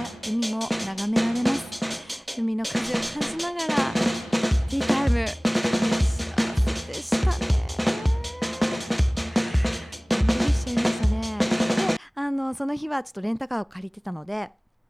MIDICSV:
0, 0, Header, 1, 2, 480
1, 0, Start_track
1, 0, Tempo, 372671
1, 57, Time_signature, 4, 2, 24, 8
1, 15415, End_track
2, 0, Start_track
2, 0, Title_t, "Drums"
2, 61, Note_on_c, 9, 42, 64
2, 190, Note_off_c, 9, 42, 0
2, 298, Note_on_c, 9, 42, 81
2, 427, Note_off_c, 9, 42, 0
2, 545, Note_on_c, 9, 42, 89
2, 674, Note_off_c, 9, 42, 0
2, 784, Note_on_c, 9, 42, 59
2, 909, Note_on_c, 9, 38, 49
2, 913, Note_off_c, 9, 42, 0
2, 1024, Note_on_c, 9, 42, 78
2, 1038, Note_off_c, 9, 38, 0
2, 1153, Note_off_c, 9, 42, 0
2, 1259, Note_on_c, 9, 42, 65
2, 1388, Note_off_c, 9, 42, 0
2, 1494, Note_on_c, 9, 42, 77
2, 1496, Note_on_c, 9, 38, 98
2, 1623, Note_off_c, 9, 42, 0
2, 1625, Note_off_c, 9, 38, 0
2, 1743, Note_on_c, 9, 42, 55
2, 1872, Note_off_c, 9, 42, 0
2, 1873, Note_on_c, 9, 42, 73
2, 1874, Note_on_c, 9, 38, 89
2, 1981, Note_off_c, 9, 42, 0
2, 1981, Note_on_c, 9, 42, 86
2, 2003, Note_off_c, 9, 38, 0
2, 2110, Note_off_c, 9, 42, 0
2, 2214, Note_on_c, 9, 42, 62
2, 2340, Note_on_c, 9, 38, 39
2, 2343, Note_off_c, 9, 42, 0
2, 2455, Note_on_c, 9, 42, 91
2, 2468, Note_off_c, 9, 38, 0
2, 2583, Note_off_c, 9, 42, 0
2, 2698, Note_on_c, 9, 42, 70
2, 2827, Note_off_c, 9, 42, 0
2, 2933, Note_on_c, 9, 42, 79
2, 3062, Note_off_c, 9, 42, 0
2, 3408, Note_on_c, 9, 42, 86
2, 3536, Note_off_c, 9, 42, 0
2, 3539, Note_on_c, 9, 38, 48
2, 3658, Note_on_c, 9, 42, 70
2, 3668, Note_off_c, 9, 38, 0
2, 3785, Note_on_c, 9, 38, 49
2, 3787, Note_off_c, 9, 42, 0
2, 3893, Note_on_c, 9, 42, 91
2, 3914, Note_off_c, 9, 38, 0
2, 4022, Note_off_c, 9, 42, 0
2, 4129, Note_on_c, 9, 38, 37
2, 4139, Note_on_c, 9, 42, 71
2, 4258, Note_off_c, 9, 38, 0
2, 4268, Note_off_c, 9, 42, 0
2, 4370, Note_on_c, 9, 42, 84
2, 4499, Note_off_c, 9, 42, 0
2, 4623, Note_on_c, 9, 42, 54
2, 4749, Note_on_c, 9, 38, 38
2, 4752, Note_off_c, 9, 42, 0
2, 4850, Note_on_c, 9, 42, 80
2, 4863, Note_off_c, 9, 38, 0
2, 4863, Note_on_c, 9, 38, 96
2, 4979, Note_off_c, 9, 42, 0
2, 4992, Note_off_c, 9, 38, 0
2, 5091, Note_on_c, 9, 38, 76
2, 5093, Note_on_c, 9, 42, 66
2, 5159, Note_off_c, 9, 42, 0
2, 5159, Note_on_c, 9, 42, 66
2, 5162, Note_off_c, 9, 38, 0
2, 5162, Note_on_c, 9, 38, 77
2, 5229, Note_off_c, 9, 38, 0
2, 5229, Note_off_c, 9, 42, 0
2, 5229, Note_on_c, 9, 38, 103
2, 5229, Note_on_c, 9, 42, 71
2, 5335, Note_off_c, 9, 42, 0
2, 5335, Note_on_c, 9, 42, 82
2, 5357, Note_off_c, 9, 38, 0
2, 5463, Note_off_c, 9, 42, 0
2, 5572, Note_on_c, 9, 42, 70
2, 5577, Note_on_c, 9, 38, 93
2, 5701, Note_off_c, 9, 42, 0
2, 5706, Note_off_c, 9, 38, 0
2, 5708, Note_on_c, 9, 42, 74
2, 5710, Note_on_c, 9, 38, 87
2, 5812, Note_on_c, 9, 36, 120
2, 5818, Note_off_c, 9, 42, 0
2, 5818, Note_on_c, 9, 42, 92
2, 5839, Note_off_c, 9, 38, 0
2, 5940, Note_off_c, 9, 36, 0
2, 5947, Note_off_c, 9, 42, 0
2, 6058, Note_on_c, 9, 42, 61
2, 6187, Note_off_c, 9, 42, 0
2, 6189, Note_on_c, 9, 38, 44
2, 6293, Note_on_c, 9, 42, 87
2, 6304, Note_off_c, 9, 38, 0
2, 6304, Note_on_c, 9, 38, 127
2, 6421, Note_off_c, 9, 42, 0
2, 6433, Note_off_c, 9, 38, 0
2, 6530, Note_on_c, 9, 36, 98
2, 6534, Note_on_c, 9, 42, 66
2, 6659, Note_off_c, 9, 36, 0
2, 6663, Note_off_c, 9, 42, 0
2, 6779, Note_on_c, 9, 42, 91
2, 6908, Note_off_c, 9, 42, 0
2, 7018, Note_on_c, 9, 38, 94
2, 7020, Note_on_c, 9, 42, 75
2, 7142, Note_off_c, 9, 42, 0
2, 7142, Note_on_c, 9, 42, 83
2, 7147, Note_off_c, 9, 38, 0
2, 7151, Note_on_c, 9, 38, 98
2, 7248, Note_off_c, 9, 42, 0
2, 7248, Note_on_c, 9, 42, 74
2, 7268, Note_off_c, 9, 38, 0
2, 7268, Note_on_c, 9, 38, 108
2, 7377, Note_off_c, 9, 42, 0
2, 7382, Note_off_c, 9, 38, 0
2, 7382, Note_on_c, 9, 38, 113
2, 7384, Note_on_c, 9, 42, 86
2, 7497, Note_off_c, 9, 38, 0
2, 7497, Note_on_c, 9, 38, 114
2, 7499, Note_off_c, 9, 42, 0
2, 7499, Note_on_c, 9, 42, 72
2, 7619, Note_off_c, 9, 38, 0
2, 7619, Note_on_c, 9, 38, 108
2, 7628, Note_off_c, 9, 42, 0
2, 7631, Note_on_c, 9, 42, 80
2, 7729, Note_off_c, 9, 42, 0
2, 7729, Note_on_c, 9, 42, 97
2, 7736, Note_on_c, 9, 36, 122
2, 7748, Note_off_c, 9, 38, 0
2, 7857, Note_off_c, 9, 42, 0
2, 7865, Note_off_c, 9, 36, 0
2, 7972, Note_on_c, 9, 42, 64
2, 7978, Note_on_c, 9, 38, 34
2, 8101, Note_off_c, 9, 42, 0
2, 8107, Note_off_c, 9, 38, 0
2, 8215, Note_on_c, 9, 42, 98
2, 8219, Note_on_c, 9, 38, 127
2, 8344, Note_off_c, 9, 42, 0
2, 8348, Note_off_c, 9, 38, 0
2, 8460, Note_on_c, 9, 42, 66
2, 8467, Note_on_c, 9, 36, 94
2, 8587, Note_on_c, 9, 38, 53
2, 8589, Note_off_c, 9, 42, 0
2, 8596, Note_off_c, 9, 36, 0
2, 8701, Note_on_c, 9, 42, 83
2, 8716, Note_off_c, 9, 38, 0
2, 8830, Note_off_c, 9, 42, 0
2, 8930, Note_on_c, 9, 42, 67
2, 9059, Note_off_c, 9, 42, 0
2, 9173, Note_on_c, 9, 38, 113
2, 9180, Note_on_c, 9, 42, 93
2, 9302, Note_off_c, 9, 38, 0
2, 9309, Note_off_c, 9, 42, 0
2, 9311, Note_on_c, 9, 36, 96
2, 9414, Note_on_c, 9, 42, 68
2, 9440, Note_off_c, 9, 36, 0
2, 9543, Note_off_c, 9, 42, 0
2, 9543, Note_on_c, 9, 38, 48
2, 9656, Note_on_c, 9, 42, 90
2, 9659, Note_on_c, 9, 36, 109
2, 9671, Note_off_c, 9, 38, 0
2, 9785, Note_off_c, 9, 42, 0
2, 9787, Note_off_c, 9, 36, 0
2, 9904, Note_on_c, 9, 42, 64
2, 10029, Note_on_c, 9, 38, 44
2, 10033, Note_off_c, 9, 42, 0
2, 10132, Note_off_c, 9, 38, 0
2, 10132, Note_on_c, 9, 38, 112
2, 10138, Note_on_c, 9, 42, 96
2, 10261, Note_off_c, 9, 38, 0
2, 10267, Note_off_c, 9, 42, 0
2, 10376, Note_on_c, 9, 36, 92
2, 10379, Note_on_c, 9, 42, 73
2, 10505, Note_off_c, 9, 36, 0
2, 10507, Note_off_c, 9, 42, 0
2, 10615, Note_on_c, 9, 42, 90
2, 10744, Note_off_c, 9, 42, 0
2, 10841, Note_on_c, 9, 38, 40
2, 10858, Note_on_c, 9, 42, 67
2, 10970, Note_off_c, 9, 38, 0
2, 10983, Note_off_c, 9, 42, 0
2, 10983, Note_on_c, 9, 42, 42
2, 11096, Note_on_c, 9, 38, 109
2, 11103, Note_off_c, 9, 42, 0
2, 11103, Note_on_c, 9, 42, 87
2, 11225, Note_off_c, 9, 38, 0
2, 11230, Note_on_c, 9, 38, 48
2, 11232, Note_off_c, 9, 42, 0
2, 11339, Note_on_c, 9, 42, 64
2, 11359, Note_off_c, 9, 38, 0
2, 11467, Note_off_c, 9, 42, 0
2, 11467, Note_on_c, 9, 38, 53
2, 11567, Note_on_c, 9, 42, 93
2, 11582, Note_on_c, 9, 36, 112
2, 11596, Note_off_c, 9, 38, 0
2, 11696, Note_off_c, 9, 42, 0
2, 11711, Note_off_c, 9, 36, 0
2, 11806, Note_on_c, 9, 42, 72
2, 11813, Note_on_c, 9, 38, 38
2, 11935, Note_off_c, 9, 42, 0
2, 11942, Note_off_c, 9, 38, 0
2, 12055, Note_on_c, 9, 38, 127
2, 12055, Note_on_c, 9, 42, 91
2, 12183, Note_off_c, 9, 38, 0
2, 12184, Note_off_c, 9, 42, 0
2, 12292, Note_on_c, 9, 36, 90
2, 12300, Note_on_c, 9, 42, 70
2, 12420, Note_off_c, 9, 36, 0
2, 12423, Note_on_c, 9, 38, 59
2, 12429, Note_off_c, 9, 42, 0
2, 12529, Note_on_c, 9, 42, 86
2, 12552, Note_off_c, 9, 38, 0
2, 12658, Note_off_c, 9, 42, 0
2, 12781, Note_on_c, 9, 42, 61
2, 12910, Note_off_c, 9, 42, 0
2, 13016, Note_on_c, 9, 42, 80
2, 13019, Note_on_c, 9, 38, 97
2, 13145, Note_off_c, 9, 42, 0
2, 13145, Note_on_c, 9, 36, 98
2, 13148, Note_off_c, 9, 38, 0
2, 13249, Note_on_c, 9, 38, 108
2, 13256, Note_on_c, 9, 42, 82
2, 13274, Note_off_c, 9, 36, 0
2, 13378, Note_off_c, 9, 38, 0
2, 13385, Note_off_c, 9, 42, 0
2, 13390, Note_on_c, 9, 42, 75
2, 13397, Note_on_c, 9, 38, 92
2, 13495, Note_off_c, 9, 42, 0
2, 13495, Note_on_c, 9, 42, 93
2, 13496, Note_on_c, 9, 36, 106
2, 13526, Note_off_c, 9, 38, 0
2, 13624, Note_off_c, 9, 42, 0
2, 13625, Note_off_c, 9, 36, 0
2, 13740, Note_on_c, 9, 42, 70
2, 13867, Note_on_c, 9, 38, 47
2, 13869, Note_off_c, 9, 42, 0
2, 13974, Note_off_c, 9, 38, 0
2, 13974, Note_on_c, 9, 38, 125
2, 13974, Note_on_c, 9, 42, 83
2, 14103, Note_off_c, 9, 38, 0
2, 14103, Note_off_c, 9, 42, 0
2, 14207, Note_on_c, 9, 42, 63
2, 14212, Note_on_c, 9, 36, 93
2, 14335, Note_off_c, 9, 42, 0
2, 14341, Note_off_c, 9, 36, 0
2, 14459, Note_on_c, 9, 42, 86
2, 14587, Note_off_c, 9, 42, 0
2, 14688, Note_on_c, 9, 38, 95
2, 14700, Note_on_c, 9, 42, 74
2, 14817, Note_off_c, 9, 38, 0
2, 14819, Note_off_c, 9, 42, 0
2, 14819, Note_on_c, 9, 42, 79
2, 14830, Note_on_c, 9, 38, 101
2, 14938, Note_off_c, 9, 42, 0
2, 14938, Note_on_c, 9, 42, 81
2, 14943, Note_off_c, 9, 38, 0
2, 14943, Note_on_c, 9, 38, 116
2, 15066, Note_off_c, 9, 38, 0
2, 15066, Note_off_c, 9, 42, 0
2, 15066, Note_on_c, 9, 38, 112
2, 15071, Note_on_c, 9, 42, 77
2, 15165, Note_off_c, 9, 38, 0
2, 15165, Note_on_c, 9, 38, 116
2, 15169, Note_off_c, 9, 42, 0
2, 15169, Note_on_c, 9, 42, 83
2, 15294, Note_off_c, 9, 38, 0
2, 15298, Note_off_c, 9, 42, 0
2, 15308, Note_on_c, 9, 42, 70
2, 15310, Note_on_c, 9, 38, 103
2, 15415, Note_off_c, 9, 38, 0
2, 15415, Note_off_c, 9, 42, 0
2, 15415, End_track
0, 0, End_of_file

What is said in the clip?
海も眺められます。海の風を感じながらティータイムもう幸せでしたね。のんびりしちゃいましたね。であのその日はちょっとレンタカーを借りてたので